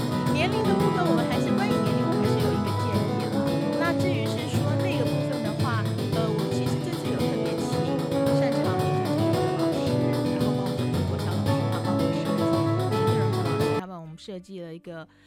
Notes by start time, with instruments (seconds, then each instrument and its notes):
Already playing: nylon-string guitar B2
0.00 nylon-string guitar F#3 A3 D#4, pandeiro
0.11 nylon-string guitar F#3, cavaquinho A4 B4 D#5, pandeiro
0.26 nylon-string guitar F#2 B2, pandeiro
0.40 nylon-string guitar F#3 A3 D#4, cavaquinho A4 B4 D#5, pandeiro
0.51 cavaquinho D#4 A4 B4 D#5, trombone A4, pandeiro
0.64 nylon-string guitar F#3 G#3 B3 E4, trombone G4, cavaquinho A4 B4 D#5, pandeiro
0.79 nylon-string guitar E3, cavaquinho E4 G#4 B4 E5, trombone G#4, pandeiro
0.93 trombone F#4, cavaquinho G#4 B4 E5, pandeiro
1.05 nylon-string guitar G#3 B3 E4, trombone E4, muted cavaquinho stroke, pandeiro
1.17 trombone D4, cavaquinho G#4 B4 E5, pandeiro
1.32 nylon-string guitar B2, trombone C#4, pandeiro
1.46 nylon-string guitar G#3 B3 E4, trombone C4, cavaquinho G#4 B4 E5, pandeiro
1.58 trombone B3, cavaquinho E4 G#4 B4 E5, pandeiro
1.70 nylon-string guitar E3, trombone A3, cavaquinho G#4 B4 E5, pandeiro
1.85 nylon-string guitar B2 E3 G#3 B3 E4, trombone G#3, cavaquinho E4 G#4 B4 E5, pandeiro
1.96 trombone B3, cavaquinho E5, pandeiro
2.00 cavaquinho G#4 B4
2.05 trombone E4
2.11 nylon-string guitar G#3 B3 E4, trombone G#4, muted cavaquinho stroke, pandeiro
2.23 nylon-string guitar B2, cavaquinho G#4 B4 E5, trombone A4, pandeiro
2.39 nylon-string guitar F#2 B2, trombone G#4, pandeiro
2.52 nylon-string guitar G#3 B3 E4, cavaquinho G#4 B4 E5, pandeiro
2.64 nylon-string guitar G#2, cavaquinho E4 G#4 B4 E5, pandeiro
2.76 cavaquinho G#4 B4 E5, pandeiro
2.92 nylon-string guitar A2 G#3 C#4 E4, trombone G#3, pandeiro
3.08 trombone B3, pandeiro
3.20 pandeiro
3.31 nylon-string guitar G#3 C#4 E4, trombone C#4, pandeiro
3.46 nylon-string guitar E3, pandeiro
3.60 nylon-string guitar G#3 C#4 E4, trombone D4, pandeiro
3.73 pandeiro
3.84 nylon-string guitar A2 F#3 C#4 E4, trombone C#4, pandeiro
3.99 nylon-string guitar A2, pandeiro
4.14 trombone A3, pandeiro
4.25 nylon-string guitar F#3 C#4 E4, pandeiro
4.37 nylon-string guitar C#3, trombone B3, pandeiro
4.52 nylon-string guitar A2, pandeiro
4.66 nylon-string guitar F#3 C#4 E4, trombone C#4, pandeiro
4.79 pandeiro
4.90 nylon-string guitar C#3, trombone D4, pandeiro
5.05 nylon-string guitar D3 F3 A3 E4, pandeiro
5.20 pandeiro
5.32 pandeiro
5.43 nylon-string guitar F3 A3 E4, pandeiro
5.59 nylon-string guitar A2, pandeiro
5.73 nylon-string guitar F3 A3 E4, pandeiro
5.85 pandeiro
5.98 nylon-string guitar D3 B3 D4 G4, pandeiro
6.12 nylon-string guitar E3, pandeiro
6.27 pandeiro
6.39 nylon-string guitar B3 D4 G4, pandeiro
6.51 nylon-string guitar B2, pandeiro
6.66 nylon-string guitar B2 E3, pandeiro
6.80 nylon-string guitar B3 D4 G4, pandeiro
6.93 pandeiro
7.04 nylon-string guitar B2 A3 C#4 G#4, pandeiro
7.19 nylon-string guitar E3, trombone B3, pandeiro
7.34 trombone A3, pandeiro
7.46 pandeiro
7.58 nylon-string guitar A3 C#4 G#4, trombone B3, pandeiro
7.72 nylon-string guitar E3, pandeiro
7.87 nylon-string guitar A3 C#4 G#4, trombone C#4, pandeiro
7.99 trombone B3, pandeiro
8.11 nylon-string guitar E3, trombone C#4, pandeiro
8.26 nylon-string guitar D3 F#3 A3 C#4, pandeiro
8.40 pandeiro
8.52 nylon-string guitar F#3 A3 C#4, trombone D4, pandeiro
8.64 nylon-string guitar A2, trombone F#4, pandeiro
8.79 nylon-string guitar A2 D3, pandeiro
8.93 nylon-string guitar F#3 A3 C#4, pandeiro
9.05 trombone D4, pandeiro
9.18 nylon-string guitar A2 B3 D4 G#4, trombone E4, pandeiro
9.33 nylon-string guitar E3, trombone F#4, pandeiro
9.47 pandeiro
9.59 trombone E4, pandeiro
9.71 nylon-string guitar B3 D4 G#4, trombone C#4, pandeiro
9.86 nylon-string guitar B2, trombone D4, pandeiro
10.00 nylon-string guitar B3 D4 G#4, pandeiro
10.13 pandeiro
10.24 nylon-string guitar E3 B3 D4 G#4, pandeiro
10.39 nylon-string guitar B2 E3 B3 D4 G#4, trombone B3, pandeiro
10.54 pandeiro
10.65 nylon-string guitar B3 D4 G#4, pandeiro
10.78 nylon-string guitar B2, pandeiro
10.93 nylon-string guitar F#2 B2, pandeiro
11.07 nylon-string guitar B3 D4 G#4, pandeiro
11.19 nylon-string guitar G#2, pandeiro
11.31 nylon-string guitar G#3 C#4 E4, pandeiro
11.46 nylon-string guitar A2, trombone C#4, cavaquinho G#4 C#5 E5 A5, pandeiro
11.59 trombone B3, cavaquinho C#5 E5 A5, pandeiro
11.72 muted cavaquinho stroke, pandeiro
11.84 nylon-string guitar G#3 C#4 E4, trombone C#4, cavaquinho C#5 E5 A5, pandeiro
11.99 nylon-string guitar E3, pandeiro
12.12 trombone D4, cavaquinho C#5 E5 A5, pandeiro
12.24 nylon-string guitar G#3 C#4 E4, trombone C#4, cavaquinho G#4 C#5 E5 A5, pandeiro
12.37 nylon-string guitar A2, trombone E4, cavaquinho C#5 E5 A5, pandeiro
12.52 nylon-string guitar A2 F#3 C#4 E4, cavaquinho F#4 A4 C#5 E5, pandeiro
12.66 cavaquinho A4 C#5 E5, pandeiro
12.78 trombone F#4, muted cavaquinho stroke, pandeiro
12.90 nylon-string guitar C#3 F#3 C#4 E4, trombone A4, cavaquinho A4 C#5 E5, pandeiro
13.06 nylon-string guitar A2, pandeiro
13.20 nylon-string guitar F#3 C#4 E4, cavaquinho A4 C#5 E5, pandeiro
13.32 cavaquinho F#4 A4 C#5 E5, trombone F#4, pandeiro
13.44 nylon-string guitar C#3 F3 A3 E4, trombone G#4, cavaquinho A4 C#5 E5, pandeiro
13.60 nylon-string guitar D3, cavaquinho F4 A4 D5 E5, trombone A4, pandeiro
13.73 cavaquinho A4 D5 E5, pandeiro